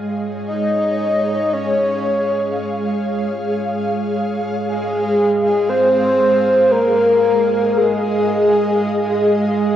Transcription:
Already playing: G#3 G#4 C#5 D#5
0.48 D#5
0.93 F5
1.53 C#5
4.69 G#4
5.69 C5
6.71 A#4 D#5
7.77 G#4

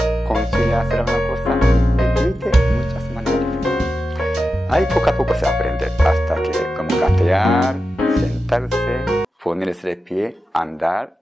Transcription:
Already playing: A#1
0.00 A#4 D#5
0.35 C#5 F5, open hi-hat
0.53 F1 A#4 C#5, kick, open hi-hat
0.91 C5 D#5
1.07 A#4 C#5, closed hi-hat
1.45 G#3 C4 C#4 F4
1.61 A#1 A#4 C#5, kick, open hi-hat
1.98 C5 D#5
2.16 G#4 C5, closed hi-hat
2.35 C#2
2.42 C5
2.53 B1 A#4 C#5, kick, ride
2.70 F1
3.25 G#3 C4 C#4 F4 A#4, closed hi-hat
3.62 C#2 F#4 C5, open hi-hat
3.80 D#2, kick, open hi-hat
4.19 A#4 C#5
4.35 A#4 D#5, closed hi-hat
4.53 F#2
4.69 C#2, open hi-hat
4.74 C#5 F5
4.89 A#1 A#4 C#5, kick, open hi-hat
5.28 C5 D#5
5.44 C#5 F5, closed hi-hat
5.81 open hi-hat
5.98 D#2 A#4 C#5, kick, open hi-hat
6.36 F#4 A#4
6.53 F#4 C5, closed hi-hat
6.90 F#4 A#4, snare, ride
7.08 F#2
7.45 F#3 A#3 C#4 F4
7.62 closed hi-hat
7.98 G#3 C4 C#4 D#4, muted upright bass stroke
8.16 A#1, kick, open hi-hat
8.71 G#4 C5, closed hi-hat
9.07 G#1 F#4 A#4, open hi-hat

